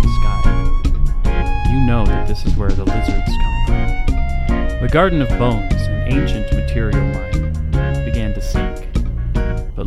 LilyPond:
<<
  \new Staff \with { instrumentName = "Flute" } { \time 4/4 \key bes \minor \tempo 4 = 74 des'''4 r8 aes''4. r8 f''8 | bes''8 ges''8 f''8 ees''8 des''8 f''8 ees''8 des''8~ | des''8 c''8 r8 des''4 r4. | }
  \new Staff \with { instrumentName = "Grand piano" } { \time 4/4 \key bes \minor r8 <des' aes' bes'>16 r8. <des' aes' bes'>16 <aes' bes'>16 r8 <ees' f' aes'>16 r8. <ees' f' aes'>16 r16 | r8 <des' f' bes'>16 r8. <des' f' bes'>16 r8. <des' ges' bes'>16 r8. <des' ges' bes'>16 r16 | r8 <des' f' aes'>16 r8. <des' f' aes'>16 r8. <ees' ges' bes'>16 r8. <ees' ges' bes'>16 r16 | }
  \new Staff \with { instrumentName = "Clean electric guitar" } { \time 4/4 \key bes \minor r8 <f aes des' f'>8 r8 <f aes des' f'>8 r8 <ees aes c' f'>8 r8 <ees aes c' f'>8 | r8 <f bes des' f'>8 r8 <f bes des' f'>8 r8 <ges bes des' ges'>8 r8 <ges bes des' ges'>8 | r8 <f aes des' f'>8 r8 <f aes des' f'>8 r8 <ges bes ees' ges'>8 r8 <ges bes ees' ges'>8 | }
  \new Staff \with { instrumentName = "Clean electric guitar" } { \clef bass \time 4/4 \key bes \minor bes,8 bes,16 r16 des16 r16 aes,8 f,8 aes,16 r16 f,8 r8 | bes,8 bes,16 r16 c8 bes,8 r4 ges,8 c16 r16 | des8 des16 r16 ees8 des8 r4 bes,8 a,16 r16 | }
  \new Staff \with { instrumentName = "Fingered electric bass" } { \clef bass \time 4/4 \key bes \minor bes,,8 bes,,16 r16 des,16 r16 aes,,8 f,,8 aes,,16 r16 f,,4 | bes,,8 bes,,16 r16 c,8 bes,,8 r4 ges,,8 c,16 r16 | des,8 des,16 r16 ees,8 des,8 r4 bes,,8 a,,16 r16 | }
  \new DrumStaff \with { instrumentName = "Drums" } \drummode { \time 4/4 <hh bd>8 <hh bd>16 hh16 <hh bd ss>16 hh16 <hh bd>16 hh16 <hh bd>8 <hh bd>16 hh16 <bd sn>16 sn16 sn16 sn16 | <hh bd>8 <hh bd>16 hh16 <hh bd ss>16 hh16 <hh bd>16 hh16 <hh bd>8 <hh bd>16 hh16 <hh bd ss>8 <hh bd>16 hh16 | <hh bd>8 <hh bd ss>16 hh16 <hh bd ss>16 hh16 <hh bd>16 hh16 <hh bd>8 <hh bd>16 hh16 <hh bd ss>8 <hh bd>16 hh16 | }
>>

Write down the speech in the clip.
the sky. You know that this is where the lizards come from. The Garden of Bones, an ancient material mine, began to sink. But